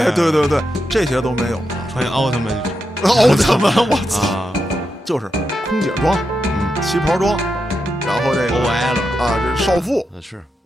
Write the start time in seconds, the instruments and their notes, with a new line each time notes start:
0.43 upright bass F1, high bongo, high conga, high timbale, claves, maracas
0.59 grand piano C4 C5, high conga, high timbale
0.75 high bongo, high conga, maracas
0.90 upright bass A#1, grand piano F4 F5, high conga, high timbale, claves, maracas
1.07 high bongo, high conga, high timbale, maracas
1.22 grand piano A#3 A#4, high conga
1.38 upright bass F1, high bongo, low bongo, high conga, high timbale, low timbale, claves, maracas
1.54 grand piano A3 A4, high conga, maracas
1.69 grand piano F3 F4, high bongo, high timbale, maracas
1.85 high bongo, high conga
2.01 grand piano A3 A4, high bongo, high conga, high timbale, claves, maracas
2.17 upright bass D#2, grand piano D#3 D#4, high bongo, high conga, maracas
2.33 grand piano A#3 A#4, high bongo, high conga, high timbale, claves, maracas
2.49 upright bass D#2, grand piano D#3 D#4, high bongo, high conga, maracas
2.65 upright bass F2, grand piano A#3 A#4, high bongo, low bongo, high conga, high timbale, maracas
2.80 grand piano A3 A4, high timbale, maracas
2.96 high bongo, high conga, high timbale, claves, maracas
3.12 grand piano C4 C5, high conga, high timbale
3.28 high bongo, high conga, maracas
3.43 upright bass A#1, grand piano F4 F5, high conga, high timbale, claves, maracas
3.60 high bongo, high conga, high timbale, maracas
3.75 grand piano A#3 A#4, high conga
3.91 upright bass F1, high bongo, low bongo, high conga, high timbale, claves, maracas
4.07 grand piano A3 A4, maracas
4.23 upright bass F2, grand piano C4 D4 F4, low bongo, high conga, high timbale, claves, maracas
4.54 upright bass F2, grand piano C4 D4 F4, low bongo, high conga, high timbale, claves, maracas
4.70 upright bass F2, grand piano C4 D4 F4, low bongo, high conga, high timbale, claves, maracas
5.33 upright bass D#2, grand piano C#4 D#4 G4, low bongo, high conga, high timbale, claves, maracas
5.49 trumpet A4, high bongo, high conga, high timbale, claves, maracas
5.66 grand piano A3 A4 C5, trumpet C5, high conga, high timbale
5.81 high bongo, high conga, maracas
5.97 upright bass C2, grand piano F3 F4 F5, trumpet G4, high conga, low conga, high timbale, claves, maracas
6.13 trumpet A4, high bongo, high conga, high timbale, maracas
6.28 grand piano A3 A4 C5, trumpet A4, high conga
6.44 upright bass D2, high bongo, low bongo, high conga, high timbale, low timbale, claves, maracas
6.60 grand piano A3 A4 C5, high conga, maracas
6.75 grand piano F3 F4 F5, trumpet G4, high bongo, high conga, high timbale, maracas
6.92 high bongo, high conga
7.07 grand piano A3 A4 C5, trumpet F4, high bongo, high conga, high timbale, claves, maracas
7.23 upright bass A1, grand piano F3 F4 F5, trumpet F4, high bongo, high conga, maracas
7.39 high bongo, high conga, high timbale, claves, maracas
7.55 grand piano A3 A4 C5, high bongo, high conga
7.70 upright bass D2, high bongo, low bongo, high conga, high timbale, maracas
7.86 grand piano F3 F4 F5, high conga, high timbale, maracas
8.01 trumpet B4, high bongo, high conga, high timbale, claves, maracas
8.17 grand piano B3 B4 D5, trumpet D5, high conga, high timbale
8.33 high bongo, high conga, maracas
8.49 upright bass D2, grand piano F3 F4 F5, trumpet A4, high conga, low conga, high timbale, claves, maracas
8.65 trumpet B4, high bongo, high conga, high timbale, maracas
8.80 grand piano B3 B4 D5, trumpet B4, high conga, maracas
8.96 upright bass C2, high bongo, low bongo, high conga, high timbale, claves, maracas
9.12 grand piano G3 G4 A#4, maracas
9.27 grand piano E3 E4 E5, trumpet A4, high bongo, high conga, high timbale, maracas
9.44 high bongo, high conga
9.59 grand piano G3 G4 A#4, trumpet G4, high bongo, high conga, high timbale, claves, maracas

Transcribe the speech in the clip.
哎，对对对，这些都没有呢。穿奥特曼奥特曼，我操，啊，就是空姐装、嗯。旗袍装，然后这个，OL 啊，这少妇那是，